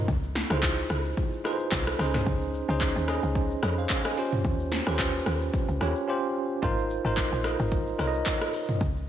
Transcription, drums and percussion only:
0.08 kick loud
0.08 shaker medium
0.24 shaker medium
0.35 snare medium
0.35 shaker medium
0.50 cross-stick loud
0.50 shaker medium
0.63 kick loud
0.63 clap loud
0.63 shaker medium
0.78 shaker medium
0.90 cross-stick medium
0.90 shaker loud
1.05 shaker medium
1.17 kick loud
1.17 shaker medium
1.33 shaker medium
1.45 cross-stick medium
1.45 shaker medium
1.60 shaker medium
1.72 kick loud
1.72 clap loud
1.72 shaker medium
1.87 cross-stick loud
1.87 shaker medium
1.99 cross-stick loud
1.99 open hi-hat medium
1.99 shaker medium
2.14 cross-stick medium
2.14 snare medium
2.14 mid tom loud
2.14 shaker medium
2.26 kick loud
2.26 shaker loud
2.42 shaker medium
2.54 shaker medium
2.69 shaker medium
2.81 kick loud
2.81 clap loud
2.81 shaker medium
2.96 shaker medium
3.08 cross-stick medium
3.08 shaker loud
3.23 shaker medium
3.35 kick loud
3.35 shaker medium
3.50 shaker medium
3.63 cross-stick loud
3.63 shaker loud
3.77 shaker medium
3.90 kick medium
3.90 clap loud
3.90 shaker medium
4.05 cross-stick loud
4.05 shaker medium
4.17 open hi-hat medium
4.17 shaker loud
4.33 mid tom loud
4.33 shaker medium
4.44 kick loud
4.44 shaker medium
4.60 shaker medium
4.72 snare medium
4.72 shaker medium
4.87 cross-stick loud
4.87 shaker medium
4.99 kick loud
4.99 clap loud
4.99 shaker medium
5.14 shaker medium
5.26 cross-stick medium
5.26 shaker loud
5.42 shaker medium
5.53 kick loud
5.53 shaker medium
5.69 shaker medium
5.81 cross-stick medium
5.81 shaker medium
5.96 shaker medium
6.63 kick loud
6.63 shaker medium
6.78 shaker medium
6.90 shaker medium
7.05 shaker medium
7.17 kick loud
7.17 clap loud
7.17 shaker medium
7.33 shaker medium
7.44 cross-stick medium
7.44 shaker loud
7.60 shaker medium
7.71 kick loud
7.71 shaker medium
7.87 shaker medium
7.99 cross-stick medium
7.99 shaker medium
8.14 shaker medium
8.26 kick medium
8.26 clap loud
8.26 shaker medium
8.41 cross-stick loud
8.41 shaker medium
8.54 open hi-hat medium
8.54 shaker medium
8.69 mid tom loud
8.69 shaker medium
8.81 kick loud
8.81 shaker medium
8.96 shaker medium

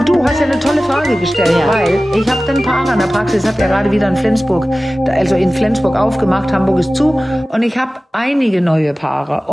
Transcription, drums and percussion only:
0.01 high tom medium
0.14 high tom medium
0.27 kick medium
0.27 crash medium
0.53 ride soft
0.66 kick soft
0.66 snare medium
0.66 hi-hat pedal soft
0.66 ride medium
0.92 ride soft
1.05 kick soft
1.05 ride soft
1.31 ride soft
1.45 kick soft
1.45 snare medium
1.45 hi-hat pedal medium
1.45 ride medium
1.72 ride soft
1.86 kick soft
1.86 ride soft
2.13 ride soft
2.27 kick soft
2.27 snare medium
2.27 hi-hat pedal soft
2.27 ride medium
2.56 ride soft
2.85 snare soft
2.99 snare medium
3.13 floor tom medium
3.13 hi-hat pedal soft
3.28 snare medium
3.44 snare medium
3.59 kick soft
3.59 crash soft
3.89 cymbal swell soft

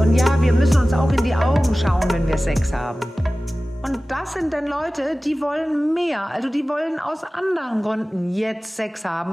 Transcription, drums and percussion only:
0.19 shaker medium
0.26 cross-stick loud
0.26 shaker medium
0.72 kick loud
0.72 shaker medium
1.10 kick medium
1.18 cross-stick loud
1.18 shaker medium
1.41 low woodblock medium
1.56 kick loud
1.56 low woodblock soft
1.64 shaker medium
1.87 kick loud
2.02 low woodblock medium
2.02 shaker medium
2.10 cross-stick loud
2.10 shaker medium
2.33 cross-stick medium
2.56 kick loud
2.56 shaker medium
3.02 cross-stick loud
3.02 shaker medium
3.18 kick loud
3.25 low woodblock soft
3.48 shaker medium
3.86 shaker medium
3.94 cross-stick loud
3.94 shaker medium
4.40 kick loud
4.40 shaker medium
4.79 kick medium
4.87 cross-stick loud
4.87 shaker soft
5.10 low woodblock soft
5.26 kick loud
5.26 low woodblock soft
5.26 shaker soft
5.33 shaker medium
5.57 kick loud
5.72 low woodblock soft
5.72 shaker soft
5.80 cross-stick medium
5.80 shaker soft
6.03 cross-stick medium

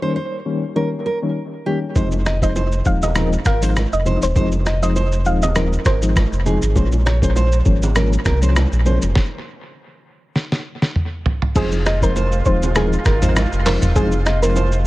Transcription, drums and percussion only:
1.96 kick loud
1.96 low conga medium
1.96 shaker medium
2.12 high bongo medium
2.12 shaker soft
2.26 finger snap medium
2.26 cross-stick medium
2.26 low bongo medium
2.26 shaker soft
2.42 kick medium
2.42 shaker medium
2.56 high bongo medium
2.56 shaker medium
2.72 shaker soft
2.85 kick medium
2.85 shaker soft
3.02 low bongo medium
3.02 shaker medium
3.15 finger snap medium
3.15 cross-stick medium
3.15 low conga medium
3.15 shaker medium
3.33 shaker medium
3.45 finger snap medium
3.45 kick medium
3.45 cross-stick loud
3.45 low bongo medium
3.45 shaker medium
3.62 shaker loud
3.76 finger snap medium
3.76 cross-stick medium
3.76 high bongo medium
3.76 shaker medium
3.93 shaker soft
4.06 low conga medium
4.06 shaker medium
4.22 shaker medium
4.36 kick loud
4.36 low conga medium
4.36 shaker medium
4.52 high bongo medium
4.52 shaker medium
4.66 finger snap medium
4.66 cross-stick medium
4.66 low bongo medium
4.66 shaker medium
4.83 shaker medium
4.96 high bongo medium
4.96 shaker medium
5.12 shaker soft
5.25 shaker medium
5.42 low bongo medium
5.42 shaker medium
5.55 finger snap medium
5.55 cross-stick medium
5.55 low conga medium
5.55 shaker medium
5.73 shaker medium
5.85 finger snap medium
5.85 kick medium
5.85 cross-stick loud
5.85 low bongo medium
5.85 shaker medium
6.02 shaker loud
6.16 finger snap medium
6.16 kick medium
6.16 cross-stick medium
6.16 high bongo medium
6.16 shaker medium
6.33 shaker soft
6.46 low conga medium
6.46 shaker medium
6.62 shaker medium
6.75 kick loud
6.75 low conga medium
6.75 shaker medium
6.92 high bongo medium
6.92 shaker medium
7.06 finger snap medium
7.06 cross-stick medium
7.06 low bongo medium
7.06 shaker soft
7.22 kick medium
7.22 shaker medium
7.36 high bongo medium
7.36 shaker medium
7.52 shaker soft
7.65 kick loud
7.65 shaker medium
7.82 low bongo medium
7.82 shaker medium
7.95 finger snap medium
7.95 cross-stick medium
7.95 low conga medium
7.95 shaker medium
8.13 shaker medium
8.25 finger snap medium
8.25 kick medium
8.25 cross-stick loud
8.25 low bongo medium
8.25 shaker medium
8.42 shaker loud
8.56 finger snap medium
8.56 cross-stick medium
8.56 high bongo medium
8.56 shaker medium
8.72 shaker soft
8.86 low conga medium
8.86 shaker medium
9.02 shaker medium
9.15 kick loud
9.15 snare medium
10.36 snare medium
10.52 snare medium
10.82 snare medium
10.96 mid tom medium
11.26 floor tom loud
11.42 floor tom loud
11.56 kick loud
11.56 crash loud
11.56 low conga medium
11.56 shaker medium
11.72 high bongo medium
11.72 shaker medium
11.86 finger snap medium
11.86 cross-stick medium
11.86 low bongo medium
11.86 shaker soft
12.02 kick medium
12.02 shaker medium
12.16 high bongo medium
12.16 shaker medium
12.32 shaker medium
12.45 kick medium
12.45 shaker medium
12.62 low bongo medium
12.62 shaker medium
12.75 finger snap medium
12.75 cross-stick medium
12.75 low conga medium
12.75 shaker medium
12.93 shaker medium
13.05 finger snap medium
13.05 kick loud
13.05 cross-stick loud
13.05 low bongo medium
13.05 shaker medium
13.22 mid tom loud
13.22 shaker loud
13.36 finger snap medium
13.36 cross-stick loud
13.36 high bongo medium
13.36 shaker medium
13.52 shaker soft
13.66 clap medium
13.66 open hi-hat medium
13.66 high bongo medium
13.66 low conga medium
13.66 shaker medium
13.82 mid tom loud
13.82 shaker loud
13.96 kick loud
13.96 low conga medium
13.96 shaker medium
14.12 high bongo medium
14.12 shaker medium
14.26 finger snap medium
14.26 cross-stick medium
14.26 low bongo medium
14.26 shaker soft
14.43 shaker medium
14.56 high bongo medium
14.56 shaker medium
14.72 shaker medium

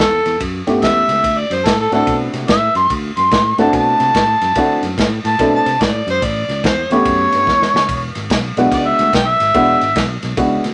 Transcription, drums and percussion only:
0.00 snare loud
0.25 snare soft
0.25 ride medium
0.40 kick medium
0.40 ride medium
0.67 snare soft
0.67 ride medium
0.82 kick medium
0.82 snare loud
0.82 ride medium
1.09 snare soft
1.09 ride medium
1.24 kick medium
1.24 ride medium
1.51 snare soft
1.51 ride medium
1.66 kick medium
1.66 snare loud
1.66 ride medium
1.92 snare soft
1.92 ride medium
2.07 kick medium
2.07 ride medium
2.33 snare soft
2.33 ride medium
2.48 kick medium
2.48 snare loud
2.48 ride medium
2.75 snare soft
2.75 ride medium
2.90 kick medium
2.90 ride medium
3.17 snare soft
3.17 ride medium
3.32 kick medium
3.32 snare loud
3.32 ride medium
3.58 snare soft
3.58 ride medium
3.73 kick medium
3.73 ride medium
4.00 snare soft
4.00 ride medium
4.15 kick medium
4.15 snare medium
4.15 ride medium
4.42 snare soft
4.42 ride medium
4.55 kick medium
4.55 snare soft
4.55 ride medium
4.83 snare soft
4.83 ride medium
4.98 kick medium
4.98 snare loud
4.98 ride medium
5.25 snare soft
5.25 ride medium
5.39 kick medium
5.39 snare soft
5.39 ride medium
5.66 snare soft
5.66 ride medium
5.81 kick medium
5.81 snare loud
5.81 ride medium
6.08 snare soft
6.08 ride medium
6.22 kick medium
6.22 ride medium
6.49 snare soft
6.49 ride medium
6.64 kick medium
6.64 snare loud
6.64 ride medium
6.91 snare soft
6.91 ride medium
7.05 kick medium
7.05 ride medium
7.32 snare soft
7.32 ride medium
7.47 kick medium
7.47 snare medium
7.62 snare medium
7.76 snare loud
7.89 kick medium
7.89 ride medium
8.15 snare soft
8.15 ride medium
8.30 kick medium
8.30 snare loud
8.30 ride medium
8.57 snare soft
8.57 ride medium
8.72 kick medium
8.72 snare soft
8.72 ride medium
8.99 snare soft
8.99 ride medium
9.13 kick medium
9.13 snare loud
9.13 ride medium
9.40 snare soft
9.40 ride medium
9.54 kick medium
9.54 ride medium
9.81 snare soft
9.81 ride medium
9.96 kick medium
9.96 snare loud
9.96 ride medium
10.23 snare soft
10.23 ride medium
10.37 kick medium
10.37 ride medium
10.64 snare soft
10.64 ride medium

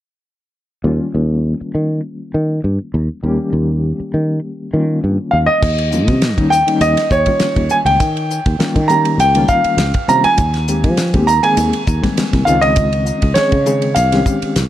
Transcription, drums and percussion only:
5.63 kick medium
5.63 crash medium
5.78 ride medium
5.92 hi-hat pedal medium
6.08 kick medium
6.08 ride medium
6.22 snare loud
6.22 hi-hat pedal medium
6.22 ride medium
6.38 kick medium
6.38 ride soft
6.52 hi-hat pedal medium
6.68 ride medium
6.81 hi-hat pedal medium
6.81 ride medium
6.97 snare soft
6.97 ride medium
7.10 kick medium
7.10 hi-hat pedal medium
7.26 kick medium
7.26 ride medium
7.40 snare medium
7.40 hi-hat pedal medium
7.40 ride medium
7.56 kick medium
7.56 ride medium
7.69 hi-hat pedal medium
7.86 ride medium
8.00 kick medium
8.00 hi-hat pedal medium
8.00 ride medium
8.17 ride soft
8.30 hi-hat pedal medium
8.46 kick medium
8.46 ride medium
8.60 snare medium
8.60 hi-hat pedal medium
8.60 ride medium
8.76 kick medium
8.76 ride medium
8.89 hi-hat pedal medium
9.05 ride medium
9.20 hi-hat pedal medium
9.20 ride medium
9.35 ride medium
9.48 kick medium
9.48 hi-hat pedal medium
9.64 ride soft
9.78 snare medium
9.78 hi-hat pedal medium
9.78 ride medium
9.94 kick medium
9.94 ride soft
10.09 hi-hat pedal medium
10.24 ride medium
10.38 kick loud
10.38 hi-hat pedal medium
10.38 ride medium
10.54 snare soft
10.54 ride soft
10.68 hi-hat pedal medium
10.84 kick medium
10.84 ride medium
10.97 snare loud
10.97 hi-hat pedal medium
10.97 ride medium
11.14 kick medium
11.14 ride medium
11.28 hi-hat pedal medium
11.44 ride medium
11.57 hi-hat pedal medium
11.57 ride medium
11.73 ride medium
11.87 kick medium
11.87 hi-hat pedal medium
12.04 kick medium
12.04 snare soft
12.04 ride medium
12.17 snare medium
12.17 hi-hat pedal medium
12.17 ride medium
12.33 kick medium
12.33 snare soft
12.33 ride medium
12.47 hi-hat pedal medium
12.62 ride medium
12.76 kick loud
12.76 hi-hat pedal medium
12.76 ride medium
12.93 ride medium
13.06 hi-hat pedal medium
13.22 kick medium
13.22 ride medium
13.35 snare medium
13.35 hi-hat pedal medium
13.35 ride medium
13.52 kick medium
13.52 ride medium
13.66 hi-hat pedal medium
13.82 ride medium
13.96 hi-hat pedal medium
13.96 ride medium
14.12 snare soft
14.12 ride medium
14.26 kick medium
14.26 hi-hat pedal medium
14.42 ride medium
14.56 snare medium
14.56 hi-hat pedal medium
14.56 ride medium

